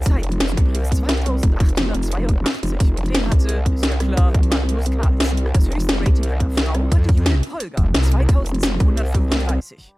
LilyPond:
<<
  \new Staff \with { instrumentName = "Wobble bass" } { \clef bass \time 4/4 \key c \phrygian \tempo 4 = 175 r1 | r1 | r1 | r1 |
r1 | f,4. r4 f,,8 c,4 | r1 | }
  \new Staff \with { instrumentName = "Wobble bass" } { \clef bass \time 4/4 \key c \phrygian f,,4. c,2~ c,8 | f,,4. f,,4. r8 f,,8 | f,,4. c,2~ c,8 | c,1 |
f,,4. c,2~ c,8 | r1 | f,,4. c,2~ c,8 | }
  \new DrumStaff \with { instrumentName = "Drums" } \drummode { \time 4/4 <hh bd>8 hh16 hh16 <hh sn>8 <hh bd>8 hh8 <hh bd>8 <hh sn>16 hh16 hh8 | <hh bd>8 <hh bd>16 hh16 <hh sn>8 hh16 hh16 hh8 <hh bd>8 <hh sn>16 hh16 hh8 | <hh bd>8 hh16 hh16 <hh sn>8 <hh bd ss>8 hh8 <hh bd>8 <hh sn>16 hh16 <hh ss>8 | <hh bd>8 <hh bd>16 hh16 <hh sn>8 hh8 hh8 <hh bd>8 <hh sn>16 hh16 hh16 ss16 |
<hh bd>8 hh16 hh16 <hh sn>8 <hh bd ss>8 hh8 <hh bd>8 <hh sn>16 hh16 <hh ss>8 | <hh bd>8 <hh bd>16 hh16 <hh sn>8 hh8 hh8 <hh bd>8 <hh sn>16 hh16 hh16 ss16 | <hh bd>8 hh16 hh16 <hh sn>8 <hh bd ss>8 hh8 <hh bd>8 <hh sn>16 hh16 <hh ss>8 | }
>>